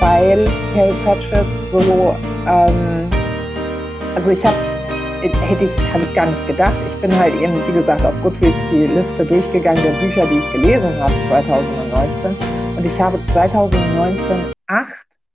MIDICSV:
0, 0, Header, 1, 7, 480
1, 0, Start_track
1, 0, Tempo, 883652
1, 252, Time_signature, 6, 3, 24, 8
1, 7893, End_track
2, 0, Start_track
2, 0, Title_t, "String section"
2, 0, Program_c, 0, 48
2, 0, Note_on_c, 0, 58, 70
2, 0, Note_on_c, 0, 77, 63
2, 0, Note_on_c, 0, 81, 59
2, 0, Note_on_c, 0, 86, 79
2, 1671, Note_off_c, 0, 81, 0
2, 1672, Note_off_c, 0, 77, 0
2, 1672, Note_off_c, 0, 86, 0
2, 1694, Note_on_c, 0, 84, 78
2, 1696, Note_on_c, 0, 75, 69
2, 1697, Note_on_c, 0, 79, 74
2, 3123, Note_off_c, 0, 84, 0
2, 3145, Note_on_c, 0, 82, 82
2, 4557, Note_off_c, 0, 75, 0
2, 4557, Note_off_c, 0, 79, 0
2, 4568, Note_off_c, 0, 82, 0
2, 4580, Note_on_c, 0, 77, 68
2, 4580, Note_on_c, 0, 79, 65
2, 4580, Note_on_c, 0, 86, 73
2, 7431, Note_off_c, 0, 58, 0
2, 7435, Note_off_c, 0, 77, 0
2, 7435, Note_off_c, 0, 86, 0
2, 7459, Note_on_c, 0, 75, 73
2, 7460, Note_on_c, 0, 84, 86
2, 7461, Note_on_c, 0, 70, 78
2, 7893, Note_off_c, 0, 70, 0
2, 7893, Note_off_c, 0, 75, 0
2, 7893, Note_off_c, 0, 79, 0
2, 7893, Note_off_c, 0, 84, 0
2, 7893, End_track
3, 0, Start_track
3, 0, Title_t, "Electric slide guitar"
3, 0, Program_c, 1, 29
3, 37, Note_on_c, 1, 72, 94
3, 249, Note_off_c, 1, 72, 0
3, 268, Note_on_c, 1, 70, 85
3, 1442, Note_off_c, 1, 70, 0
3, 1706, Note_on_c, 1, 70, 91
3, 2421, Note_on_c, 1, 75, 102
3, 2444, Note_off_c, 1, 70, 0
3, 2661, Note_off_c, 1, 75, 0
3, 2668, Note_on_c, 1, 75, 92
3, 2887, Note_off_c, 1, 75, 0
3, 2904, Note_on_c, 1, 72, 102
3, 3125, Note_off_c, 1, 72, 0
3, 3154, Note_on_c, 1, 70, 95
3, 3873, Note_on_c, 1, 72, 85
3, 3888, Note_off_c, 1, 70, 0
3, 4384, Note_off_c, 1, 72, 0
3, 4593, Note_on_c, 1, 70, 82
3, 5305, Note_on_c, 1, 74, 102
3, 5327, Note_off_c, 1, 70, 0
3, 5546, Note_off_c, 1, 74, 0
3, 5552, Note_on_c, 1, 74, 83
3, 5769, Note_off_c, 1, 74, 0
3, 5786, Note_on_c, 1, 72, 89
3, 6023, Note_off_c, 1, 72, 0
3, 6026, Note_on_c, 1, 70, 75
3, 7198, Note_off_c, 1, 70, 0
3, 7466, Note_on_c, 1, 70, 93
3, 7893, Note_off_c, 1, 70, 0
3, 7893, End_track
4, 0, Start_track
4, 0, Title_t, "Steel-string acoustic guitar"
4, 0, Program_c, 2, 25
4, 7, Note_on_c, 2, 69, 49
4, 15, Note_on_c, 2, 62, 49
4, 19, Note_on_c, 2, 58, 44
4, 25, Note_on_c, 2, 53, 40
4, 249, Note_off_c, 2, 53, 0
4, 250, Note_off_c, 2, 58, 0
4, 250, Note_off_c, 2, 69, 0
4, 251, Note_on_c, 2, 46, 71
4, 252, Note_on_c, 2, 50, 74
4, 254, Note_off_c, 2, 62, 0
4, 255, Note_on_c, 2, 53, 82
4, 257, Note_on_c, 2, 58, 74
4, 259, Note_on_c, 2, 62, 80
4, 726, Note_off_c, 2, 53, 0
4, 732, Note_on_c, 2, 53, 58
4, 733, Note_off_c, 2, 46, 0
4, 733, Note_off_c, 2, 50, 0
4, 735, Note_off_c, 2, 62, 0
4, 736, Note_off_c, 2, 58, 0
4, 738, Note_on_c, 2, 58, 55
4, 741, Note_on_c, 2, 62, 60
4, 967, Note_off_c, 2, 62, 0
4, 970, Note_off_c, 2, 58, 0
4, 972, Note_off_c, 2, 53, 0
4, 974, Note_on_c, 2, 62, 76
4, 977, Note_on_c, 2, 58, 68
4, 978, Note_on_c, 2, 53, 71
4, 980, Note_on_c, 2, 50, 72
4, 1450, Note_on_c, 2, 69, 56
4, 1451, Note_off_c, 2, 62, 0
4, 1457, Note_off_c, 2, 53, 0
4, 1457, Note_on_c, 2, 62, 57
4, 1458, Note_off_c, 2, 50, 0
4, 1461, Note_off_c, 2, 58, 0
4, 1463, Note_on_c, 2, 58, 48
4, 1469, Note_on_c, 2, 53, 52
4, 1693, Note_off_c, 2, 69, 0
4, 1693, Note_on_c, 2, 51, 67
4, 1695, Note_off_c, 2, 53, 0
4, 1697, Note_off_c, 2, 58, 0
4, 1697, Note_off_c, 2, 62, 0
4, 1697, Note_on_c, 2, 55, 83
4, 1699, Note_on_c, 2, 60, 78
4, 1702, Note_on_c, 2, 67, 71
4, 1705, Note_on_c, 2, 70, 79
4, 2169, Note_off_c, 2, 55, 0
4, 2170, Note_off_c, 2, 60, 0
4, 2171, Note_on_c, 2, 55, 61
4, 2176, Note_off_c, 2, 51, 0
4, 2176, Note_on_c, 2, 60, 65
4, 2182, Note_off_c, 2, 67, 0
4, 2184, Note_on_c, 2, 67, 62
4, 2186, Note_off_c, 2, 70, 0
4, 2188, Note_on_c, 2, 70, 70
4, 2408, Note_off_c, 2, 70, 0
4, 2411, Note_off_c, 2, 67, 0
4, 2414, Note_off_c, 2, 55, 0
4, 2414, Note_off_c, 2, 60, 0
4, 2415, Note_on_c, 2, 70, 70
4, 2417, Note_on_c, 2, 67, 71
4, 2420, Note_on_c, 2, 60, 64
4, 2422, Note_on_c, 2, 55, 60
4, 2425, Note_on_c, 2, 51, 59
4, 2889, Note_off_c, 2, 70, 0
4, 2891, Note_on_c, 2, 70, 45
4, 2897, Note_off_c, 2, 67, 0
4, 2899, Note_off_c, 2, 60, 0
4, 2899, Note_on_c, 2, 67, 47
4, 2902, Note_off_c, 2, 51, 0
4, 2906, Note_on_c, 2, 60, 39
4, 3131, Note_off_c, 2, 60, 0
4, 3132, Note_on_c, 2, 51, 74
4, 3133, Note_off_c, 2, 55, 0
4, 3134, Note_off_c, 2, 67, 0
4, 3135, Note_off_c, 2, 70, 0
4, 3135, Note_on_c, 2, 55, 74
4, 3138, Note_on_c, 2, 60, 80
4, 3140, Note_on_c, 2, 67, 87
4, 3142, Note_on_c, 2, 70, 82
4, 3612, Note_off_c, 2, 55, 0
4, 3612, Note_off_c, 2, 60, 0
4, 3614, Note_on_c, 2, 55, 58
4, 3616, Note_off_c, 2, 51, 0
4, 3619, Note_on_c, 2, 60, 60
4, 3622, Note_off_c, 2, 67, 0
4, 3625, Note_on_c, 2, 67, 60
4, 3626, Note_off_c, 2, 70, 0
4, 3628, Note_on_c, 2, 70, 64
4, 3848, Note_off_c, 2, 70, 0
4, 3850, Note_off_c, 2, 67, 0
4, 3854, Note_off_c, 2, 60, 0
4, 3854, Note_on_c, 2, 70, 62
4, 3856, Note_off_c, 2, 55, 0
4, 3857, Note_on_c, 2, 67, 62
4, 3860, Note_on_c, 2, 60, 64
4, 3864, Note_on_c, 2, 55, 58
4, 4332, Note_off_c, 2, 70, 0
4, 4334, Note_on_c, 2, 70, 48
4, 4339, Note_off_c, 2, 60, 0
4, 4341, Note_off_c, 2, 67, 0
4, 4343, Note_on_c, 2, 67, 40
4, 4349, Note_on_c, 2, 60, 39
4, 4572, Note_on_c, 2, 50, 74
4, 4574, Note_off_c, 2, 55, 0
4, 4576, Note_off_c, 2, 70, 0
4, 4576, Note_on_c, 2, 53, 75
4, 4577, Note_off_c, 2, 60, 0
4, 4577, Note_off_c, 2, 67, 0
4, 4579, Note_on_c, 2, 58, 79
4, 4581, Note_on_c, 2, 62, 78
4, 4584, Note_on_c, 2, 67, 74
4, 5045, Note_off_c, 2, 53, 0
4, 5052, Note_on_c, 2, 53, 51
4, 5055, Note_off_c, 2, 50, 0
4, 5056, Note_off_c, 2, 58, 0
4, 5056, Note_off_c, 2, 62, 0
4, 5058, Note_on_c, 2, 58, 65
4, 5062, Note_on_c, 2, 62, 64
4, 5066, Note_off_c, 2, 67, 0
4, 5068, Note_on_c, 2, 67, 73
4, 5288, Note_off_c, 2, 67, 0
4, 5292, Note_off_c, 2, 62, 0
4, 5294, Note_off_c, 2, 58, 0
4, 5295, Note_off_c, 2, 53, 0
4, 5295, Note_on_c, 2, 67, 70
4, 5298, Note_on_c, 2, 62, 64
4, 5300, Note_on_c, 2, 58, 65
4, 5302, Note_on_c, 2, 53, 62
4, 5304, Note_on_c, 2, 50, 58
4, 5771, Note_off_c, 2, 67, 0
4, 5773, Note_on_c, 2, 67, 52
4, 5774, Note_off_c, 2, 62, 0
4, 5780, Note_off_c, 2, 53, 0
4, 5781, Note_off_c, 2, 50, 0
4, 5781, Note_on_c, 2, 62, 45
4, 5784, Note_off_c, 2, 58, 0
4, 5786, Note_on_c, 2, 58, 43
4, 6012, Note_off_c, 2, 58, 0
4, 6013, Note_on_c, 2, 50, 73
4, 6015, Note_off_c, 2, 67, 0
4, 6016, Note_off_c, 2, 62, 0
4, 6017, Note_on_c, 2, 53, 73
4, 6019, Note_on_c, 2, 58, 80
4, 6022, Note_on_c, 2, 62, 81
4, 6026, Note_on_c, 2, 67, 73
4, 6484, Note_off_c, 2, 53, 0
4, 6490, Note_on_c, 2, 53, 60
4, 6494, Note_off_c, 2, 62, 0
4, 6495, Note_off_c, 2, 50, 0
4, 6495, Note_off_c, 2, 58, 0
4, 6497, Note_on_c, 2, 58, 66
4, 6501, Note_on_c, 2, 62, 62
4, 6504, Note_off_c, 2, 67, 0
4, 6506, Note_on_c, 2, 67, 67
4, 6726, Note_off_c, 2, 67, 0
4, 6728, Note_off_c, 2, 62, 0
4, 6730, Note_off_c, 2, 58, 0
4, 6732, Note_on_c, 2, 67, 85
4, 6733, Note_off_c, 2, 53, 0
4, 6735, Note_on_c, 2, 62, 78
4, 6737, Note_on_c, 2, 58, 76
4, 6740, Note_on_c, 2, 53, 64
4, 6743, Note_on_c, 2, 50, 72
4, 7209, Note_off_c, 2, 67, 0
4, 7211, Note_on_c, 2, 67, 57
4, 7215, Note_off_c, 2, 62, 0
4, 7218, Note_off_c, 2, 53, 0
4, 7219, Note_off_c, 2, 50, 0
4, 7221, Note_on_c, 2, 62, 61
4, 7226, Note_off_c, 2, 58, 0
4, 7228, Note_on_c, 2, 58, 49
4, 7448, Note_off_c, 2, 58, 0
4, 7448, Note_on_c, 2, 48, 81
4, 7452, Note_on_c, 2, 55, 83
4, 7453, Note_off_c, 2, 67, 0
4, 7455, Note_off_c, 2, 62, 0
4, 7455, Note_on_c, 2, 58, 80
4, 7457, Note_on_c, 2, 63, 80
4, 7459, Note_on_c, 2, 67, 89
4, 7893, Note_off_c, 2, 48, 0
4, 7893, Note_off_c, 2, 55, 0
4, 7893, Note_off_c, 2, 58, 0
4, 7893, Note_off_c, 2, 63, 0
4, 7893, Note_off_c, 2, 67, 0
4, 7893, End_track
5, 0, Start_track
5, 0, Title_t, "Grand piano"
5, 0, Program_c, 3, 0
5, 5, Note_on_c, 3, 57, 67
5, 7, Note_on_c, 3, 62, 78
5, 9, Note_on_c, 3, 58, 60
5, 149, Note_off_c, 3, 57, 0
5, 149, Note_off_c, 3, 62, 0
5, 151, Note_off_c, 3, 58, 0
5, 248, Note_on_c, 3, 57, 87
5, 248, Note_on_c, 3, 58, 80
5, 249, Note_on_c, 3, 62, 99
5, 391, Note_off_c, 3, 57, 0
5, 391, Note_off_c, 3, 58, 0
5, 391, Note_off_c, 3, 62, 0
5, 488, Note_on_c, 3, 57, 73
5, 490, Note_on_c, 3, 62, 86
5, 492, Note_on_c, 3, 58, 69
5, 631, Note_off_c, 3, 57, 0
5, 632, Note_off_c, 3, 62, 0
5, 633, Note_off_c, 3, 58, 0
5, 727, Note_on_c, 3, 57, 68
5, 730, Note_on_c, 3, 58, 65
5, 731, Note_on_c, 3, 62, 81
5, 871, Note_off_c, 3, 57, 0
5, 873, Note_off_c, 3, 58, 0
5, 873, Note_off_c, 3, 62, 0
5, 964, Note_on_c, 3, 57, 80
5, 968, Note_on_c, 3, 58, 69
5, 968, Note_on_c, 3, 62, 91
5, 1110, Note_off_c, 3, 57, 0
5, 1112, Note_off_c, 3, 58, 0
5, 1112, Note_off_c, 3, 62, 0
5, 1208, Note_on_c, 3, 57, 70
5, 1211, Note_on_c, 3, 58, 72
5, 1212, Note_on_c, 3, 62, 84
5, 1352, Note_off_c, 3, 57, 0
5, 1353, Note_off_c, 3, 58, 0
5, 1354, Note_off_c, 3, 62, 0
5, 1450, Note_on_c, 3, 57, 66
5, 1452, Note_on_c, 3, 58, 60
5, 1456, Note_on_c, 3, 62, 78
5, 1593, Note_off_c, 3, 57, 0
5, 1594, Note_off_c, 3, 58, 0
5, 1597, Note_off_c, 3, 62, 0
5, 1691, Note_on_c, 3, 55, 84
5, 1692, Note_on_c, 3, 60, 77
5, 1693, Note_on_c, 3, 63, 96
5, 1834, Note_off_c, 3, 55, 0
5, 1834, Note_off_c, 3, 60, 0
5, 1835, Note_off_c, 3, 63, 0
5, 1931, Note_on_c, 3, 55, 73
5, 1933, Note_on_c, 3, 60, 70
5, 1933, Note_on_c, 3, 63, 79
5, 2074, Note_off_c, 3, 55, 0
5, 2075, Note_off_c, 3, 60, 0
5, 2075, Note_off_c, 3, 63, 0
5, 2173, Note_on_c, 3, 55, 72
5, 2178, Note_on_c, 3, 60, 61
5, 2178, Note_on_c, 3, 63, 78
5, 2316, Note_off_c, 3, 55, 0
5, 2318, Note_off_c, 3, 60, 0
5, 2318, Note_off_c, 3, 63, 0
5, 2415, Note_on_c, 3, 55, 88
5, 2416, Note_on_c, 3, 60, 80
5, 2418, Note_on_c, 3, 63, 103
5, 2557, Note_off_c, 3, 55, 0
5, 2557, Note_off_c, 3, 60, 0
5, 2558, Note_off_c, 3, 63, 0
5, 2651, Note_on_c, 3, 55, 77
5, 2655, Note_on_c, 3, 63, 86
5, 2657, Note_on_c, 3, 60, 66
5, 2795, Note_off_c, 3, 55, 0
5, 2797, Note_off_c, 3, 63, 0
5, 2798, Note_off_c, 3, 60, 0
5, 2895, Note_on_c, 3, 55, 62
5, 2895, Note_on_c, 3, 60, 60
5, 2898, Note_on_c, 3, 63, 69
5, 3037, Note_off_c, 3, 55, 0
5, 3037, Note_off_c, 3, 60, 0
5, 3038, Note_off_c, 3, 63, 0
5, 3136, Note_on_c, 3, 55, 78
5, 3137, Note_on_c, 3, 60, 78
5, 3139, Note_on_c, 3, 63, 96
5, 3278, Note_off_c, 3, 55, 0
5, 3278, Note_off_c, 3, 60, 0
5, 3279, Note_off_c, 3, 63, 0
5, 3373, Note_on_c, 3, 55, 73
5, 3375, Note_on_c, 3, 63, 80
5, 3377, Note_on_c, 3, 60, 72
5, 3516, Note_off_c, 3, 55, 0
5, 3517, Note_off_c, 3, 63, 0
5, 3518, Note_off_c, 3, 60, 0
5, 3609, Note_on_c, 3, 60, 59
5, 3612, Note_on_c, 3, 55, 66
5, 3613, Note_on_c, 3, 63, 76
5, 3754, Note_off_c, 3, 60, 0
5, 3755, Note_off_c, 3, 55, 0
5, 3756, Note_off_c, 3, 63, 0
5, 3853, Note_on_c, 3, 55, 77
5, 3855, Note_on_c, 3, 60, 82
5, 3858, Note_on_c, 3, 63, 90
5, 3996, Note_off_c, 3, 55, 0
5, 3997, Note_off_c, 3, 60, 0
5, 3999, Note_off_c, 3, 63, 0
5, 4099, Note_on_c, 3, 55, 75
5, 4099, Note_on_c, 3, 60, 60
5, 4101, Note_on_c, 3, 63, 78
5, 4239, Note_off_c, 3, 55, 0
5, 4239, Note_off_c, 3, 60, 0
5, 4240, Note_off_c, 3, 63, 0
5, 4338, Note_on_c, 3, 60, 61
5, 4340, Note_on_c, 3, 55, 64
5, 4340, Note_on_c, 3, 63, 65
5, 4479, Note_off_c, 3, 55, 0
5, 4479, Note_off_c, 3, 60, 0
5, 4480, Note_off_c, 3, 63, 0
5, 4580, Note_on_c, 3, 55, 80
5, 4581, Note_on_c, 3, 58, 76
5, 4584, Note_on_c, 3, 65, 93
5, 4720, Note_off_c, 3, 55, 0
5, 4720, Note_off_c, 3, 58, 0
5, 4721, Note_off_c, 3, 65, 0
5, 4820, Note_on_c, 3, 55, 69
5, 4822, Note_on_c, 3, 58, 67
5, 4824, Note_on_c, 3, 65, 76
5, 4960, Note_off_c, 3, 55, 0
5, 4960, Note_off_c, 3, 58, 0
5, 4962, Note_off_c, 3, 65, 0
5, 5063, Note_on_c, 3, 55, 65
5, 5064, Note_on_c, 3, 58, 65
5, 5069, Note_on_c, 3, 65, 76
5, 5201, Note_off_c, 3, 55, 0
5, 5201, Note_off_c, 3, 58, 0
5, 5204, Note_off_c, 3, 65, 0
5, 5297, Note_on_c, 3, 55, 78
5, 5302, Note_on_c, 3, 58, 83
5, 5303, Note_on_c, 3, 65, 92
5, 5438, Note_off_c, 3, 55, 0
5, 5440, Note_off_c, 3, 58, 0
5, 5441, Note_off_c, 3, 65, 0
5, 5536, Note_on_c, 3, 55, 80
5, 5539, Note_on_c, 3, 58, 62
5, 5540, Note_on_c, 3, 65, 84
5, 5677, Note_off_c, 3, 55, 0
5, 5679, Note_off_c, 3, 58, 0
5, 5679, Note_off_c, 3, 65, 0
5, 5781, Note_on_c, 3, 55, 61
5, 5781, Note_on_c, 3, 58, 58
5, 5782, Note_on_c, 3, 65, 74
5, 5920, Note_off_c, 3, 55, 0
5, 5920, Note_off_c, 3, 58, 0
5, 5920, Note_off_c, 3, 65, 0
5, 6021, Note_on_c, 3, 55, 87
5, 6024, Note_on_c, 3, 58, 80
5, 6025, Note_on_c, 3, 65, 90
5, 6160, Note_off_c, 3, 55, 0
5, 6161, Note_off_c, 3, 58, 0
5, 6161, Note_off_c, 3, 65, 0
5, 6267, Note_on_c, 3, 55, 79
5, 6268, Note_on_c, 3, 58, 69
5, 6269, Note_on_c, 3, 65, 85
5, 6402, Note_off_c, 3, 55, 0
5, 6403, Note_off_c, 3, 58, 0
5, 6403, Note_off_c, 3, 65, 0
5, 6506, Note_on_c, 3, 55, 64
5, 6510, Note_on_c, 3, 58, 68
5, 6510, Note_on_c, 3, 65, 74
5, 6642, Note_off_c, 3, 55, 0
5, 6644, Note_off_c, 3, 58, 0
5, 6644, Note_off_c, 3, 65, 0
5, 6739, Note_on_c, 3, 55, 88
5, 6741, Note_on_c, 3, 58, 83
5, 6747, Note_on_c, 3, 65, 94
5, 6878, Note_off_c, 3, 55, 0
5, 6879, Note_off_c, 3, 58, 0
5, 6882, Note_off_c, 3, 65, 0
5, 6982, Note_on_c, 3, 55, 76
5, 6985, Note_on_c, 3, 58, 74
5, 6986, Note_on_c, 3, 65, 82
5, 7120, Note_off_c, 3, 55, 0
5, 7121, Note_off_c, 3, 58, 0
5, 7121, Note_off_c, 3, 65, 0
5, 7217, Note_on_c, 3, 55, 61
5, 7219, Note_on_c, 3, 58, 68
5, 7221, Note_on_c, 3, 65, 76
5, 7357, Note_off_c, 3, 55, 0
5, 7358, Note_off_c, 3, 58, 0
5, 7359, Note_off_c, 3, 65, 0
5, 7461, Note_on_c, 3, 58, 86
5, 7464, Note_on_c, 3, 60, 79
5, 7466, Note_on_c, 3, 63, 95
5, 7599, Note_off_c, 3, 58, 0
5, 7600, Note_off_c, 3, 60, 0
5, 7601, Note_off_c, 3, 63, 0
5, 7702, Note_on_c, 3, 58, 81
5, 7702, Note_on_c, 3, 63, 85
5, 7704, Note_on_c, 3, 60, 68
5, 7839, Note_off_c, 3, 58, 0
5, 7839, Note_off_c, 3, 63, 0
5, 7840, Note_off_c, 3, 60, 0
5, 7893, End_track
6, 0, Start_track
6, 0, Title_t, "Fingered electric bass"
6, 0, Program_c, 4, 33
6, 13, Note_on_c, 4, 29, 82
6, 238, Note_off_c, 4, 29, 0
6, 249, Note_on_c, 4, 34, 103
6, 951, Note_off_c, 4, 34, 0
6, 976, Note_on_c, 4, 33, 97
6, 1435, Note_off_c, 4, 33, 0
6, 1456, Note_on_c, 4, 34, 85
6, 1682, Note_off_c, 4, 34, 0
6, 1696, Note_on_c, 4, 39, 101
6, 2395, Note_off_c, 4, 39, 0
6, 2416, Note_on_c, 4, 36, 89
6, 2876, Note_off_c, 4, 36, 0
6, 2899, Note_on_c, 4, 34, 77
6, 3124, Note_off_c, 4, 34, 0
6, 3141, Note_on_c, 4, 39, 107
6, 3838, Note_off_c, 4, 39, 0
6, 3859, Note_on_c, 4, 38, 85
6, 4317, Note_off_c, 4, 38, 0
6, 4338, Note_on_c, 4, 33, 80
6, 4564, Note_off_c, 4, 33, 0
6, 4577, Note_on_c, 4, 38, 102
6, 5276, Note_off_c, 4, 38, 0
6, 5297, Note_on_c, 4, 36, 80
6, 5755, Note_off_c, 4, 36, 0
6, 5779, Note_on_c, 4, 33, 84
6, 6004, Note_off_c, 4, 33, 0
6, 6018, Note_on_c, 4, 38, 111
6, 6715, Note_off_c, 4, 38, 0
6, 6739, Note_on_c, 4, 34, 99
6, 7195, Note_off_c, 4, 34, 0
6, 7215, Note_on_c, 4, 31, 89
6, 7441, Note_off_c, 4, 31, 0
6, 7455, Note_on_c, 4, 36, 112
6, 7893, Note_off_c, 4, 36, 0
6, 7893, End_track
7, 0, Start_track
7, 0, Title_t, "Drums"
7, 7, Note_on_c, 9, 51, 61
7, 10, Note_on_c, 9, 36, 83
7, 61, Note_off_c, 9, 51, 0
7, 65, Note_off_c, 9, 36, 0
7, 249, Note_on_c, 9, 51, 79
7, 252, Note_on_c, 9, 36, 100
7, 303, Note_off_c, 9, 51, 0
7, 306, Note_off_c, 9, 36, 0
7, 496, Note_on_c, 9, 51, 35
7, 551, Note_off_c, 9, 51, 0
7, 733, Note_on_c, 9, 36, 86
7, 733, Note_on_c, 9, 51, 61
7, 787, Note_off_c, 9, 36, 0
7, 787, Note_off_c, 9, 51, 0
7, 972, Note_on_c, 9, 51, 72
7, 980, Note_on_c, 9, 38, 96
7, 1027, Note_off_c, 9, 51, 0
7, 1034, Note_off_c, 9, 38, 0
7, 1210, Note_on_c, 9, 51, 37
7, 1265, Note_off_c, 9, 51, 0
7, 1455, Note_on_c, 9, 36, 88
7, 1455, Note_on_c, 9, 51, 60
7, 1509, Note_off_c, 9, 51, 0
7, 1510, Note_off_c, 9, 36, 0
7, 1694, Note_on_c, 9, 51, 75
7, 1696, Note_on_c, 9, 36, 95
7, 1748, Note_off_c, 9, 51, 0
7, 1750, Note_off_c, 9, 36, 0
7, 1938, Note_on_c, 9, 51, 32
7, 1992, Note_off_c, 9, 51, 0
7, 2177, Note_on_c, 9, 51, 65
7, 2231, Note_off_c, 9, 51, 0
7, 2417, Note_on_c, 9, 51, 67
7, 2424, Note_on_c, 9, 38, 105
7, 2471, Note_off_c, 9, 51, 0
7, 2478, Note_off_c, 9, 38, 0
7, 2654, Note_on_c, 9, 51, 40
7, 2709, Note_off_c, 9, 51, 0
7, 2898, Note_on_c, 9, 36, 84
7, 2898, Note_on_c, 9, 51, 59
7, 2952, Note_off_c, 9, 36, 0
7, 2952, Note_off_c, 9, 51, 0
7, 3139, Note_on_c, 9, 36, 98
7, 3139, Note_on_c, 9, 51, 78
7, 3193, Note_off_c, 9, 36, 0
7, 3193, Note_off_c, 9, 51, 0
7, 3383, Note_on_c, 9, 51, 34
7, 3437, Note_off_c, 9, 51, 0
7, 3618, Note_on_c, 9, 36, 83
7, 3618, Note_on_c, 9, 51, 60
7, 3672, Note_off_c, 9, 36, 0
7, 3673, Note_off_c, 9, 51, 0
7, 3858, Note_on_c, 9, 51, 63
7, 3865, Note_on_c, 9, 38, 93
7, 3912, Note_off_c, 9, 51, 0
7, 3919, Note_off_c, 9, 38, 0
7, 4094, Note_on_c, 9, 51, 37
7, 4149, Note_off_c, 9, 51, 0
7, 4338, Note_on_c, 9, 51, 58
7, 4339, Note_on_c, 9, 36, 86
7, 4393, Note_off_c, 9, 36, 0
7, 4393, Note_off_c, 9, 51, 0
7, 4579, Note_on_c, 9, 36, 111
7, 4579, Note_on_c, 9, 51, 81
7, 4633, Note_off_c, 9, 36, 0
7, 4633, Note_off_c, 9, 51, 0
7, 4822, Note_on_c, 9, 51, 34
7, 4877, Note_off_c, 9, 51, 0
7, 5060, Note_on_c, 9, 51, 64
7, 5114, Note_off_c, 9, 51, 0
7, 5297, Note_on_c, 9, 51, 62
7, 5305, Note_on_c, 9, 38, 94
7, 5351, Note_off_c, 9, 51, 0
7, 5359, Note_off_c, 9, 38, 0
7, 5534, Note_on_c, 9, 51, 37
7, 5588, Note_off_c, 9, 51, 0
7, 5776, Note_on_c, 9, 51, 59
7, 5778, Note_on_c, 9, 36, 92
7, 5830, Note_off_c, 9, 51, 0
7, 5832, Note_off_c, 9, 36, 0
7, 6016, Note_on_c, 9, 51, 76
7, 6017, Note_on_c, 9, 36, 99
7, 6070, Note_off_c, 9, 51, 0
7, 6071, Note_off_c, 9, 36, 0
7, 6260, Note_on_c, 9, 51, 36
7, 6314, Note_off_c, 9, 51, 0
7, 6497, Note_on_c, 9, 36, 83
7, 6497, Note_on_c, 9, 51, 65
7, 6551, Note_off_c, 9, 36, 0
7, 6551, Note_off_c, 9, 51, 0
7, 6735, Note_on_c, 9, 51, 64
7, 6742, Note_on_c, 9, 38, 113
7, 6789, Note_off_c, 9, 51, 0
7, 6797, Note_off_c, 9, 38, 0
7, 6971, Note_on_c, 9, 51, 35
7, 7026, Note_off_c, 9, 51, 0
7, 7214, Note_on_c, 9, 51, 60
7, 7215, Note_on_c, 9, 36, 86
7, 7268, Note_off_c, 9, 51, 0
7, 7270, Note_off_c, 9, 36, 0
7, 7451, Note_on_c, 9, 51, 82
7, 7455, Note_on_c, 9, 36, 110
7, 7505, Note_off_c, 9, 51, 0
7, 7509, Note_off_c, 9, 36, 0
7, 7697, Note_on_c, 9, 51, 36
7, 7751, Note_off_c, 9, 51, 0
7, 7893, End_track
0, 0, End_of_file